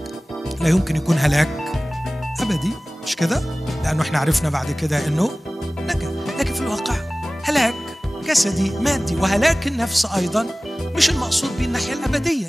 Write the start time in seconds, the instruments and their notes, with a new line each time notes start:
Already playing: tonewheel organ A#3 D4 E4 G4
0.13 muted clean electric guitar stroke, closed hi-hat
0.29 tonewheel organ A#3 D4 E4 G4, muted clean electric guitar stroke, muted fingered electric bass stroke
0.45 fingered electric bass C2, muted clean electric guitar stroke, closed hi-hat
0.61 clean electric guitar C3 G3 A#3 E4, tonewheel organ A#3 D4 E4 A4, closed hi-hat
0.76 fingered electric bass C2, tonewheel organ A#3 D4 E4 F#4, kick, closed hi-hat
0.94 closed hi-hat
1.09 clean electric guitar C3 G3 A#3 E4, electric slide guitar E5, snare, closed hi-hat
1.25 fingered electric bass C2, electric slide guitar G5, muted clean electric guitar stroke, kick, closed hi-hat
1.41 clean electric guitar C3 G3 A#3 E4, electric slide guitar E5, closed hi-hat
1.57 clean electric guitar G3 A#3 E4, electric slide guitar A5, muted fingered electric bass stroke
1.73 fingered electric bass B1, clean electric guitar B2 A3 C4 D#4, electric slide guitar D#5, kick, closed hi-hat
1.90 electric slide guitar A5, muted clean electric guitar stroke, snare
2.05 clean electric guitar B2 A3 C4 D#4, electric slide guitar D#5, closed hi-hat
2.21 electric slide guitar A5, muted clean electric guitar stroke, closed hi-hat
2.38 tonewheel organ A3 C4 D#4 F#4, electric slide guitar B5, snare, closed hi-hat
2.54 muted clean electric guitar stroke
2.70 muted clean electric guitar stroke, closed hi-hat
2.86 tonewheel organ A3 C4 D#4 F#4, muted clean electric guitar stroke, closed hi-hat
3.03 muted clean electric guitar stroke, closed hi-hat
3.19 clean electric guitar B2 A3 C4 D#4, tonewheel organ A3 C4 D#4 F#4
3.35 fingered electric bass B1, tonewheel organ A3 C4 D#4 A4, muted clean electric guitar stroke, kick, closed hi-hat
3.51 closed hi-hat
3.67 clean electric guitar B2 A3 C4 D#4, snare, closed hi-hat
3.83 fingered electric bass F#2, muted clean electric guitar stroke, kick, closed hi-hat
3.99 clean electric guitar B2 A3 C4 D#4, snare, closed hi-hat
4.16 clean electric guitar A3 C4 D#4, muted fingered electric bass stroke
4.31 fingered electric bass E2, clean electric guitar E3 G3 B3 E4, kick, closed hi-hat
4.49 muted clean electric guitar stroke
4.63 clean electric guitar E3 G3 B3 E4, closed hi-hat
4.80 muted clean electric guitar stroke, closed hi-hat
4.96 tonewheel organ G3 B3 E4 G4, snare, closed hi-hat
5.13 muted clean electric guitar stroke
5.29 muted clean electric guitar stroke, closed hi-hat
5.45 tonewheel organ G3 B3 E4 G4, muted fingered electric bass stroke, muted clean electric guitar stroke
5.62 fingered electric bass E2, muted clean electric guitar stroke, closed hi-hat
5.77 clean electric guitar E3 G3 B3 E4, tonewheel organ G3 B3 E4 G4, closed hi-hat
5.93 fingered electric bass E2, tonewheel organ G3 B3 E4 G4, muted clean electric guitar stroke, kick, closed hi-hat
6.10 closed hi-hat
6.25 clean electric guitar E3 G3 B3 E4, electric slide guitar E5, snare, closed hi-hat
6.42 fingered electric bass E2, muted clean electric guitar stroke, kick, closed hi-hat
6.46 electric slide guitar G5
6.58 clean electric guitar E3 G3 B3 E4, electric slide guitar E5, closed hi-hat
6.74 clean electric guitar G3 B3 E4, muted fingered electric bass stroke
6.78 electric slide guitar A5
6.90 fingered electric bass E2, kick, closed hi-hat
6.94 electric slide guitar D5
7.08 electric slide guitar A5, muted clean electric guitar stroke
7.23 clean electric guitar E3 G3 B3 E4, closed hi-hat
7.27 electric slide guitar D5
7.39 muted clean electric guitar stroke, closed hi-hat
7.44 electric slide guitar A5
7.54 tonewheel organ G3 B3 E4 A4, snare, closed hi-hat
7.59 electric slide guitar B5
7.71 muted clean electric guitar stroke
7.87 muted clean electric guitar stroke, closed hi-hat
8.03 tonewheel organ G3 B3 E4 G4, muted clean electric guitar stroke, kick, closed hi-hat
8.20 muted clean electric guitar stroke, snare
8.36 clean electric guitar E3 G3 B3 E4, tonewheel organ G3 B3 E4 G4, snare
8.51 fingered electric bass E2, tonewheel organ G3 B3 E4 G4, muted clean electric guitar stroke, high tom
8.69 high tom
8.84 fingered electric bass D2, clean electric guitar E3 G3 B3 E4, mid tom
9.01 muted clean electric guitar stroke, mid tom
9.17 fingered electric bass E2, clean electric guitar E3 G3 B3 E4, floor tom
9.33 clean electric guitar G3 B3 E4, floor tom
9.49 fingered electric bass E2, clean electric guitar E3 G3 B3 E4, kick, closed hi-hat
9.65 muted clean electric guitar stroke
9.81 clean electric guitar E3 G3 B3 E4, closed hi-hat
9.98 muted clean electric guitar stroke, closed hi-hat
10.13 tonewheel organ G3 B3 E4 G4, snare, closed hi-hat
10.31 muted clean electric guitar stroke
10.46 electric slide guitar E5, muted clean electric guitar stroke, closed hi-hat
10.63 tonewheel organ G3 B3 E4 G4, electric slide guitar D5, muted clean electric guitar stroke, muted fingered electric bass stroke
10.79 fingered electric bass E2, electric slide guitar B4, muted clean electric guitar stroke, closed hi-hat
10.95 clean electric guitar E3 G3 B3 E4, tonewheel organ G3 B3 E4 G4, electric slide guitar A4
11.10 fingered electric bass E2, tonewheel organ G3 B3 E4 A4, muted clean electric guitar stroke, kick, closed hi-hat
11.42 clean electric guitar E3 G3 B3, snare, closed hi-hat
11.46 clean electric guitar E4
11.58 fingered electric bass E2, electric slide guitar G4, muted clean electric guitar stroke, kick, closed hi-hat
11.74 clean electric guitar E3 G3 B3 E4, closed hi-hat
11.89 clean electric guitar B3 E4, electric slide guitar D4, muted fingered electric bass stroke, closed hi-hat
11.95 clean electric guitar G3
12.06 fingered electric bass A1, clean electric guitar A2 A3 C4 E4, electric slide guitar C4, kick, closed hi-hat
12.23 muted clean electric guitar stroke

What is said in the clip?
لا يمكن يكون هلاك أبدي مش كده؟ لأنه إحنا عرفنا بعد كده إنه نكا. لكن في الواقع هلاك جسدي مادي وهلاك النفس أيضا مش المقصود به الناحية الأبدية